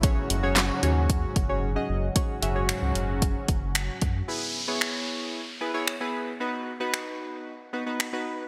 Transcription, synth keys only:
X:1
M:4/4
L:1/16
Q:1/4=113
K:F#mix
V:1 name="Synth keys"
[CFGc]2 z [CFGc]2 z [CFGc]4 z [CFGc]2 [CFGd]2 z | [CFGc]2 [CFGe] [CFGc]6 z6 z | [B,EGB]2 z [B,EGc]4- [B,EGc] z2 [B,EGB] [B,EGc]2 [B,EGB]2 z | [B,DFB]2 z [B,DFB]4- [B,DFB] z2 [B,DFB] [B,DFB]2 [B,DFB]2 z |]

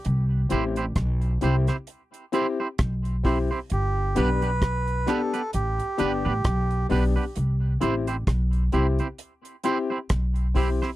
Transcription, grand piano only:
X:1
M:4/4
L:1/8
Q:"Swing 16ths" 1/4=66
K:Clyd
V:1 name="Grand piano"
z [CEG] z [CEG] z [CEG] z [CEG] | z [B,DG] z [B,DG] z [B,DG] z [B,DG] | z [CEG] z [CEG] z [CEG] z [CEG] |]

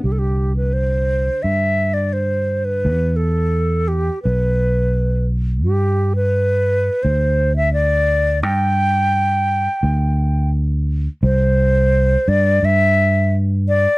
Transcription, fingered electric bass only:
X:1
M:4/4
L:1/8
Q:1/4=86
K:Clyd
V:1 name="Fingered electric bass" clef=bass
C,,4 G,,4 | E,,4 B,,,4 | G,,4 D,,4 | G,,4 D,,4 |
C,,3 G,, G,,4 |]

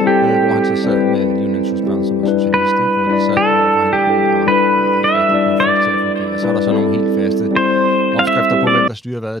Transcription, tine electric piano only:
X:1
M:4/4
L:1/16
Q:"Swing 16ths" 1/4=108
K:Am
V:1 name="Tine electric piano"
[G,CEA]6 [G,CEB]6- [G,CEB] [G,CEG]3 | [G,DEB]6 [G,DEd]6- [G,DEd] [G,DEA]3 | [G,DEB]6 [G,DEd]6- [G,DEd] z [G,DEB]2 | [G,CEA]6 [G,CEc]6- [G,CEc] [G,CEG]3 |]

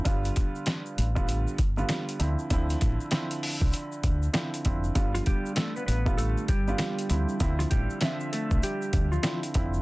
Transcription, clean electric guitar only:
X:1
M:4/4
L:1/16
Q:"Swing 16ths" 1/4=98
K:Ddor
V:1 name="Clean electric guitar"
z16 | z16 | z [F,F] [G,G]2 [A,A] [B,B] [B,B]2 [A,A]2 [G,G]6 | z [F,F] [G,G]2 [F,F]2 [A,A]2 [G,G]3 [F,F]2 z3 |]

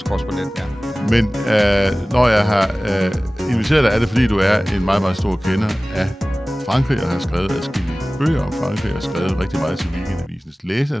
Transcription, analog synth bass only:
X:1
M:4/4
L:1/16
Q:1/4=117
K:F#
V:1 name="Analog synth bass" clef=bass
C,,2 C,2 C,,2 C, C, C,,2 C, C, =E,,,2 ^E,,,2 | F,,,2 F,,2 F,,,2 F,, F,, F,,,2 F,, F,, =E,,,2 ^E,,,2 | F,,,2 F,,2 F,,,2 F,, F,, F,,,2 F,, F,, B,,,2 ^B,,,2 | C,,2 C,2 C,,2 C, C, C,,2 C, C, B,,,2 ^B,,,2 |
C,,2 C,2 C,,2 C, C, C,,2 C, C, =E,,,2 ^E,,,2 |]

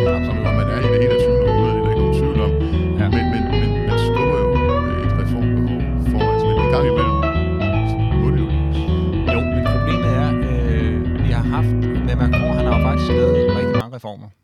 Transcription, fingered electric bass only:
X:1
M:4/4
L:1/8
Q:"Swing" 1/4=156
K:Emix
V:1 name="Fingered electric bass" clef=bass
E,,, E,,, G,,,2 A,,,2 B,,, G,,, | A,,, A,,, C,,2 D,,2 E,, =G,, | E,,, E,,, G,,,2 A,,,2 B,,, D,, | E,,, E,,, G,,,2 A,,,2 B,,, B,,, |
A,,, A,,, C,,2 D,,2 E,, =G,, | A,,, A,,, C,,2 D,,2 E,, F,,, | E,,, E,,, G,,,2 A,,,2 B,,, D,, | E,,, E,,, G,,,2 A,,,2 B,,, D,, |
B,,, B,,, ^D,,2 E,,2 F,, A,, |]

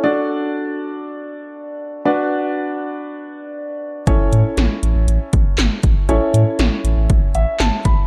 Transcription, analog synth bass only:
X:1
M:4/4
L:1/16
Q:1/4=119
K:A
V:1 name="Analog synth bass" clef=bass
z16 | z16 | A,,, z A,, z A,,, z A,,, A,,, A,,, z A,,, z G,,, z A,,, z | A,,, z A,, z A,,, z A,,, A,,, A,,, z A,,, z G,,, z A,,, z |]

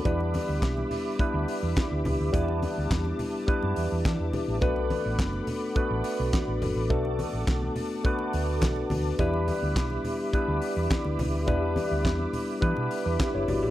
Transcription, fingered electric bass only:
X:1
M:4/4
L:1/16
Q:1/4=105
K:Edor
V:1 name="Fingered electric bass" clef=bass
E,,3 D,, B,,,2 z3 D,, z E,, z D,, C,, D,, | E,,3 D,, E,,2 z3 F,, E,, E,, E, E,, z A,,, | B,,,3 A,,, F,,,2 z3 A,,, z B,,, z A,,, G,,, A,,, | B,,,3 A,,, B,,,2 z4 D,,2 B,,,2 D,,2 |
E,,3 D,, B,,,2 z3 D,, z E,, z D,, C,, D,, | E,,3 D,, E,,2 z2 E, B,, z E,, z F,,, G,,, A,,, |]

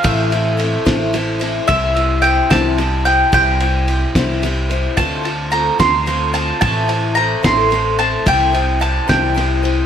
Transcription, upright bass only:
X:1
M:6/8
L:1/8
Q:3/8=73
K:Cmix
V:1 name="Upright bass" clef=bass
A,,,3 A,,,3 | C,,3 C,,3 | C,,3 C,,3 | D,,3 D,,3 |
A,,,3 A,,,3 | C,,3 C,,3 |]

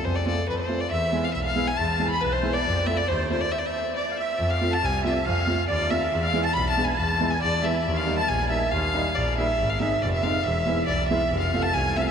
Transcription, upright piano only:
X:1
M:2/4
L:1/16
Q:1/4=139
K:none
V:1 name="Upright piano"
z2 [A,CF] z3 [A,CF] z | z2 [^G,B,E] z3 [G,B,E] z | z2 [^G,B,E] z3 [G,B,E] z | z2 [A,CF] z3 [A,CF] z |
z8 | z2 [A,CF] z3 [A,CF] z | z2 [A,CF] z3 [A,CF] z | z2 [^G,B,E] z3 [G,B,D] z |
z2 [^G,B,E] z3 [G,B,E] z | z2 [G,^A,^D] z3 [G,A,D] z | z2 [G,^A,^D] z3 [G,A,D] z | z2 [^G,^B,^D] z3 [G,B,D] z |
z2 [^G,B,E] z3 [G,B,E] z | z2 [A,CF] z3 [A,CF] z |]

